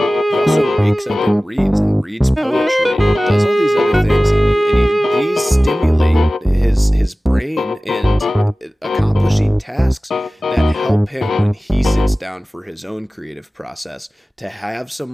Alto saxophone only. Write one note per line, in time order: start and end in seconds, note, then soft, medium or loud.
0.00 1.40 G#4 loud
2.37 2.45 D#4 medium
2.44 2.53 C4 medium
2.51 2.70 D#4 loud
2.68 2.84 C5 loud
2.85 2.91 B4 loud
3.00 3.19 G#4 loud
3.17 3.32 F#4 loud
3.31 3.93 G#4 loud
3.94 4.01 F#4 medium
4.10 6.10 G#4 loud